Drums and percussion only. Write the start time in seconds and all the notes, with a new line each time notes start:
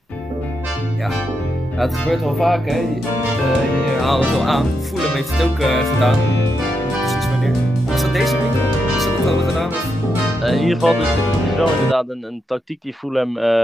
2.70 open hi-hat
3.02 closed hi-hat
3.23 open hi-hat
3.34 open hi-hat
3.55 kick, ride
3.87 open hi-hat
3.99 open hi-hat
4.32 closed hi-hat
4.53 open hi-hat
4.64 open hi-hat
4.96 closed hi-hat
5.17 open hi-hat
5.29 open hi-hat
5.61 closed hi-hat
5.82 open hi-hat
5.93 open hi-hat
6.14 kick, ride
6.46 open hi-hat
6.58 open hi-hat
6.90 closed hi-hat
7.10 open hi-hat
7.23 open hi-hat
7.55 closed hi-hat
7.76 open hi-hat
7.88 open hi-hat
8.20 closed hi-hat
8.41 open hi-hat
8.52 open hi-hat
8.73 kick, ride
9.06 open hi-hat
9.17 open hi-hat
9.50 closed hi-hat
9.70 open hi-hat
9.82 open hi-hat
10.15 closed hi-hat
10.48 open hi-hat
10.80 closed hi-hat
11.01 open hi-hat
11.12 open hi-hat
11.33 kick, ride
11.66 snare, open hi-hat
11.77 open hi-hat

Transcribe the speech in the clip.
Ja. ja, het gebeurt wel vaak. Hè? Je, het, je, je haalde het al aan. Fulham heeft het ook gedaan. Ik weet niet precies wanneer. Was dat deze week al? Dat ze dat hadden gedaan? Of... In ieder geval, het, het, het is wel inderdaad een, een tactiek die Fulham